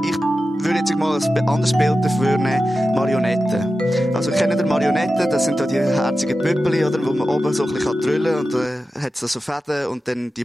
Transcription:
0.00 1.19 C3 medium
0.00 0.31 E4 medium
0.00 0.19 B5 medium
0.22 0.48 D4 soft
0.22 0.70 A5 medium
0.38 0.65 E4 soft
0.55 0.82 G3 soft
0.71 0.98 E4 soft
0.71 1.20 G5 medium
0.88 1.15 D4 soft
1.05 1.22 E4 medium
1.22 3.75 B2 medium
1.22 1.72 E5 medium
1.39 1.67 A3 soft
1.56 1.84 F#4 medium
1.73 2.01 F#3 medium
1.73 2.23 F#5 medium
1.91 2.18 F#4 soft
2.08 2.35 A3 soft
2.25 2.52 F#4 medium
2.25 2.49 G5 medium
2.42 2.59 E4 soft
2.51 2.75 F#5 medium
2.60 2.87 F#4 medium
2.76 3.03 A3 medium
2.76 2.83 E5 medium
2.83 2.89 E5 medium
2.89 2.97 E5 medium
2.94 3.21 F#4 medium
2.94 3.05 E5 medium
3.05 3.12 E5 medium
3.11 3.38 F#3 soft
3.11 3.20 E5 medium
3.20 3.27 E5 medium
3.27 3.55 F#4 soft
3.27 3.34 E5 medium
3.34 3.41 E5 medium
3.41 3.50 E5 medium
3.46 3.73 A3 soft
3.63 3.79 F#4 soft
3.80 6.36 C3 medium
3.80 3.92 B4 medium
3.93 4.29 C5 medium
3.97 4.24 B3 soft
4.15 4.41 E4 soft
4.31 4.58 G3 soft
4.31 4.68 D5 medium
4.49 4.76 E4 soft
4.65 4.93 B3 soft
4.70 4.83 E5 medium
4.83 5.10 E4 soft
4.83 5.08 F#5 medium
5.00 5.17 D4 soft
5.08 5.22 E5 medium
5.17 5.45 E4 soft
5.22 5.35 C5 medium
5.34 5.62 B3 soft
5.34 5.72 E5 medium
5.52 5.80 E4 medium
5.69 5.97 G3 soft
5.74 5.87 D5 medium
5.87 6.15 E4 soft
5.87 6.25 C5 medium
6.04 6.33 B3 soft
6.21 6.39 E4 soft
6.27 6.40 B4 medium
6.40 8.65 D3 medium
6.40 6.48 F#4 medium
6.48 6.56 F#4 medium
6.56 6.87 A3 soft
6.56 6.65 F#4 medium
6.65 6.72 F#4 medium
6.72 7.05 E4 soft
6.72 6.79 F#4 medium
6.79 6.86 F#4 medium
6.86 6.94 F#4 medium
6.94 7.23 D4 soft
6.94 7.02 F#4 medium
7.02 7.10 F#4 medium
7.10 7.41 E4 soft
7.10 7.18 F#4 medium
7.18 7.25 F#4 medium
7.25 7.33 F#4 medium
7.30 7.59 A3 soft
7.30 7.39 F#4 medium
7.39 7.47 F#4 medium
7.47 7.77 E4 soft
7.47 7.55 F#4 medium
7.55 7.63 F#4 medium
7.63 7.84 D4 soft
7.63 7.71 F#4 medium
7.71 7.78 F#4 medium
7.78 7.85 F#4 medium
7.84 8.13 E4 soft
7.84 7.92 F#4 medium
7.92 7.99 F#4 medium
7.99 8.31 A3 soft
7.99 8.07 F#4 medium
8.07 8.13 F#4 medium
8.13 8.21 F#4 medium
8.20 8.49 E4 soft
8.20 8.29 F#4 medium
8.29 8.38 F#4 medium
8.38 8.65 D4 soft
8.38 8.46 F#4 medium
8.46 8.52 F#4 medium
8.56 8.65 E4 soft

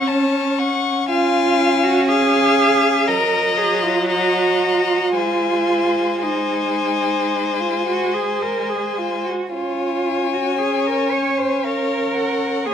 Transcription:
0.00 0.57 C#4 medium
0.05 0.95 C#4 medium
0.05 0.60 C#5 medium
0.05 0.60 A5 medium
0.58 1.08 F#5 soft
0.58 1.08 C#6 medium
1.07 3.10 C#4 medium
1.07 1.85 F4 medium
1.07 2.04 F5 medium
1.07 2.04 G#5 medium
1.84 2.10 F#4 medium
2.09 3.09 G#4 medium
2.09 3.10 F5 medium
2.09 3.10 G#5 medium
3.07 5.16 F#3 medium
3.07 3.59 A#4 medium
3.07 4.09 D#5 medium
3.07 4.09 A#5 medium
3.58 3.84 G#4 medium
3.83 4.10 F4 medium
4.09 5.16 F#4 medium
4.09 5.13 D#5 medium
4.09 5.13 A#5 medium
5.14 9.29 G#3 medium
5.14 6.24 F4 medium
5.14 6.21 C5 medium
5.14 6.20 G#5 medium
6.21 7.61 D#4 medium
6.21 9.28 C5 medium
6.21 9.27 G#5 medium
7.60 7.87 F4 medium
7.87 8.16 F#4 medium
8.14 8.43 G#4 medium
8.42 8.71 A#4 medium
8.70 8.99 G#4 medium
8.97 9.26 F4 medium
9.25 9.51 F#4 medium
9.52 12.68 C#4 soft
9.52 10.35 F4 medium
9.52 12.63 C#5 soft
9.52 11.66 G#5 soft
10.34 10.61 F#4 medium
10.59 10.88 G#4 medium
10.86 11.13 A#4 medium
11.12 11.39 C#5 medium
11.38 11.66 C5 medium
11.64 12.68 A#4 medium
11.64 12.16 F5 soft
12.15 12.68 F#5 soft
12.66 12.74 A#3 soft
12.66 12.74 G#4 medium
12.66 12.74 C#5 soft
12.66 12.74 G#5 soft

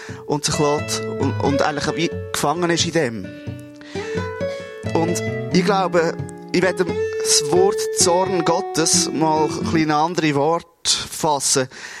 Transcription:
0.00 1.22 A4 medium
0.09 0.71 B2 medium
0.54 0.76 E5 loud
0.77 1.19 A2 medium
0.77 1.22 E5 loud
1.20 1.43 G#2 medium
1.20 1.44 B4 loud
1.44 2.07 F#2 medium
1.44 3.48 C#5 loud
1.88 2.55 A4 medium
2.11 2.74 F#2 medium
2.56 2.77 A4 medium
2.79 3.42 B2 medium
3.24 4.13 D4 soft
3.47 4.10 B2 medium
3.95 4.16 A4 loud
4.15 4.78 F#2 medium
4.15 4.39 B4 loud
4.41 4.85 C#5 loud
4.60 5.49 A4 medium
4.84 5.27 A2 medium
4.84 5.07 E5 loud
5.08 5.52 E5 loud
5.27 5.51 B2 medium
5.51 6.14 C#3 medium
5.51 6.85 F3 medium
5.51 6.85 D4 medium
5.51 5.95 G#4 medium
5.96 6.63 G#4 medium
6.19 6.82 C#3 medium
6.64 6.85 G#4 medium
6.89 7.51 F#2 medium
6.89 7.55 A4 loud
7.56 8.19 F#3 medium
7.56 7.99 A4 medium
8.00 9.82 F#4 loud
8.26 8.88 C#3 medium
8.93 9.56 F#3 medium
8.93 9.36 E4 soft
9.36 9.82 E4 medium
9.60 9.82 F#2 medium
9.60 9.82 A3 medium

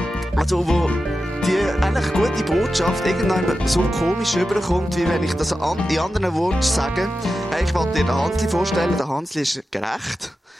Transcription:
0.00 0.22 A#3 medium
0.00 0.29 A#3 medium
0.00 0.22 D4 medium
0.00 0.22 F4 medium
0.00 0.29 A#4 medium
0.00 0.29 D5 loud
0.15 0.29 A#1 medium
0.15 short guiro medium
0.33 0.62 D2 loud
0.33 cowbell medium
0.33 high conga soft
0.33 long guiro medium
0.69 0.99 D2 medium
0.69 0.95 A#3 medium
0.69 0.95 D4 medium
0.69 0.95 F4 loud
0.69 high conga medium
0.69 low conga medium
0.69 short guiro medium
0.87 1.05 D3 medium
0.87 1.04 D4 medium
0.87 1.04 F4 medium
0.87 low conga medium
0.87 short guiro medium
1.05 1.49 A#1 medium
1.05 1.23 D3 medium
1.05 1.21 D4 medium
1.05 1.22 G4 medium
1.05 cowbell medium
1.05 long guiro medium
1.22 1.58 D3 medium
1.22 1.57 D4 medium
1.22 1.58 F4 medium
1.22 high conga soft
1.42 1.68 A#3 medium
1.42 1.68 D4 medium
1.42 1.68 F4 medium
1.42 high conga medium
1.42 short guiro medium
1.59 1.75 A#1 medium
1.59 1.95 D3 medium
1.59 1.94 D4 medium
1.59 1.94 F4 medium
1.59 short guiro medium
1.78 2.07 D2 loud
1.78 cowbell medium
1.78 high conga soft
1.78 long guiro medium
1.96 2.47 D3 medium
1.96 2.48 D#4 medium
1.96 2.48 G4 medium
2.14 2.44 D2 medium
2.14 2.40 A#3 medium
2.14 2.40 D4 medium
2.14 2.40 F4 medium
2.14 high conga medium
2.14 short guiro medium
2.33 short guiro medium
2.50 2.95 F1 medium
2.50 3.57 F3 loud
2.50 3.57 F4 medium
2.50 3.56 A4 loud
2.50 cowbell loud
2.50 long guiro medium
2.70 high conga soft
2.87 3.13 A3 medium
2.87 3.13 C4 medium
2.87 3.14 F4 medium
2.87 high conga loud
2.87 short guiro medium
3.06 3.21 F1 medium
3.06 high conga medium
3.06 short guiro medium
3.23 3.53 A1 medium
3.23 cowbell medium
3.23 high conga loud
3.23 long guiro medium
3.36 high conga medium
3.43 high timbale loud
3.48 low conga medium
3.60 3.89 A1 medium
3.60 3.86 A3 medium
3.60 3.86 C4 medium
3.60 3.70 C4 loud
3.60 3.86 F4 loud
3.60 short guiro medium
3.72 low conga medium
3.78 4.30 A#3 loud
3.78 low timbale medium
3.78 short guiro medium
3.85 low conga loud
3.97 4.56 A#1 medium
3.97 high timbale medium
3.97 long guiro medium
4.32 4.72 G3 medium
4.32 4.59 A#3 medium
4.32 4.59 D4 soft
4.32 4.59 F4 medium
4.32 high conga medium
4.32 high timbale medium
4.32 short guiro medium
4.52 high timbale medium
4.52 short guiro medium
4.70 4.99 D2 medium
4.70 4.89 F3 medium
4.70 high timbale medium
4.70 long guiro medium
4.88 5.28 F3 medium
4.88 high conga medium
5.05 5.35 F2 loud
5.05 5.32 A#3 medium
5.05 5.32 D4 medium
5.05 5.32 F4 medium
5.05 high conga medium
5.05 high timbale medium
5.05 low timbale medium
5.05 short guiro medium
5.25 5.44 D3 medium
5.25 high timbale medium
5.25 short guiro medium
5.41 6.01 D#2 medium
5.41 6.13 D#3 medium
5.41 high timbale medium
5.41 long guiro medium
5.78 6.05 A#3 medium
5.78 6.05 D#4 medium
5.78 6.05 G4 medium
5.78 high conga medium
5.78 high timbale medium
5.78 short guiro medium
5.97 high timbale medium
5.97 short guiro medium
6.15 6.45 G2 medium
6.15 high timbale medium
6.15 long guiro medium
6.51 6.81 C2 medium
6.51 6.77 A#3 medium
6.51 6.70 C4 medium
6.51 6.78 D#4 medium
6.51 6.78 G4 medium
6.51 high conga medium
6.51 high timbale medium
6.51 short guiro medium
6.70 7.27 A#3 loud
6.70 high timbale medium
6.70 short guiro medium
6.88 7.47 A#1 medium
6.88 high timbale medium
6.88 long guiro medium
7.25 7.59 G3 medium
7.25 7.51 A#3 medium
7.25 7.51 D4 medium
7.25 7.51 F4 medium
7.25 high conga medium
7.25 high timbale medium
7.25 short guiro medium
7.43 high timbale medium
7.43 short guiro medium
7.60 7.91 D2 medium
7.60 7.69 F3 medium
7.60 high timbale medium
7.60 long guiro medium
7.78 7.98 A3 medium
7.78 high conga medium
7.97 8.27 F2 medium
7.97 8.20 A#3 medium
7.97 8.24 A#3 medium
7.97 8.24 D4 medium
7.97 8.24 F4 medium
7.97 high conga medium
7.97 high timbale medium
7.97 short guiro medium
8.17 8.50 A3 medium
8.17 high timbale medium
8.17 short guiro medium
8.34 8.93 D#2 medium
8.34 high timbale medium
8.34 long guiro medium
8.52 9.01 G3 loud
8.71 8.97 A#3 medium
8.71 8.97 D#4 medium
8.71 8.97 G4 medium
8.71 high conga medium
8.71 high timbale medium
8.71 short guiro medium
8.90 high conga medium
8.90 high timbale medium
8.90 short guiro medium

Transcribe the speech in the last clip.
also, wo die eigentlich gute Botschaft irgendwann so komisch überkommt, wie wenn ich das an, in anderen Worten sage. Hey, ich wollte dir den Hansli vorstellen, der Hansli ist gerecht.